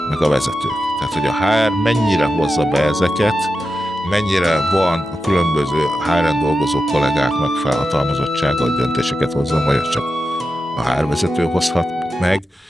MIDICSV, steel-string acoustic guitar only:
0, 0, Header, 1, 2, 480
1, 0, Start_track
1, 0, Tempo, 860832
1, 130, Time_signature, 3, 2, 24, 8
1, 1087, Tempo, 824176
1, 4447, Tempo, 867052
1, 4927, Tempo, 907716
1, 5887, Tempo, 851064
1, 7006, End_track
2, 0, Start_track
2, 0, Title_t, "Steel-string acoustic guitar"
2, 0, Program_c, 0, 25
2, 0, Note_on_c, 0, 52, 59
2, 0, Note_on_c, 0, 56, 36
2, 0, Note_on_c, 0, 59, 40
2, 0, Note_on_c, 0, 64, 37
2, 139, Note_on_c, 0, 38, 74
2, 155, Note_off_c, 0, 52, 0
2, 182, Note_off_c, 0, 56, 0
2, 182, Note_off_c, 0, 59, 0
2, 623, Note_on_c, 0, 62, 56
2, 640, Note_off_c, 0, 64, 0
2, 1086, Note_on_c, 0, 57, 54
2, 1087, Note_off_c, 0, 62, 0
2, 1092, Note_on_c, 0, 62, 51
2, 1097, Note_on_c, 0, 64, 51
2, 1556, Note_off_c, 0, 38, 0
2, 1559, Note_on_c, 0, 42, 81
2, 1616, Note_off_c, 0, 62, 0
2, 2048, Note_on_c, 0, 61, 54
2, 2532, Note_off_c, 0, 61, 0
2, 2536, Note_off_c, 0, 57, 0
2, 2538, Note_on_c, 0, 57, 57
2, 2540, Note_on_c, 0, 61, 64
2, 2544, Note_off_c, 0, 64, 0
2, 2546, Note_on_c, 0, 64, 54
2, 3001, Note_off_c, 0, 42, 0
2, 3003, Note_on_c, 0, 38, 80
2, 3057, Note_off_c, 0, 61, 0
2, 3476, Note_on_c, 0, 62, 59
2, 3493, Note_off_c, 0, 64, 0
2, 3955, Note_off_c, 0, 62, 0
2, 3956, Note_off_c, 0, 57, 0
2, 3958, Note_on_c, 0, 57, 62
2, 3963, Note_on_c, 0, 62, 60
2, 3967, Note_on_c, 0, 64, 69
2, 4445, Note_off_c, 0, 38, 0
2, 4448, Note_on_c, 0, 52, 81
2, 4495, Note_off_c, 0, 57, 0
2, 4498, Note_off_c, 0, 62, 0
2, 4923, Note_on_c, 0, 59, 59
2, 5401, Note_on_c, 0, 56, 51
2, 5404, Note_off_c, 0, 59, 0
2, 5406, Note_on_c, 0, 59, 42
2, 5407, Note_off_c, 0, 64, 0
2, 5409, Note_on_c, 0, 64, 61
2, 5884, Note_off_c, 0, 52, 0
2, 5886, Note_on_c, 0, 52, 57
2, 6128, Note_off_c, 0, 56, 0
2, 6130, Note_on_c, 0, 56, 41
2, 6133, Note_off_c, 0, 59, 0
2, 6134, Note_off_c, 0, 64, 0
2, 6136, Note_on_c, 0, 59, 34
2, 6136, Note_on_c, 0, 66, 46
2, 6366, Note_off_c, 0, 59, 0
2, 6373, Note_on_c, 0, 59, 42
2, 6840, Note_off_c, 0, 56, 0
2, 6841, Note_off_c, 0, 59, 0
2, 6846, Note_on_c, 0, 56, 44
2, 6849, Note_on_c, 0, 59, 39
2, 6850, Note_off_c, 0, 66, 0
2, 6856, Note_on_c, 0, 66, 46
2, 7006, Note_off_c, 0, 52, 0
2, 7006, Note_off_c, 0, 56, 0
2, 7006, Note_off_c, 0, 59, 0
2, 7006, Note_off_c, 0, 66, 0
2, 7006, End_track
0, 0, End_of_file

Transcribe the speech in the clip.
meg a vezetők. Tehát, hogy a HR mennyire hozza be ezeket, mennyire van a különböző HR-en dolgozó kollégáknak felhatalmazottsága, hogy döntéseket hozzon, vagy csak a HR vezető hozhat meg,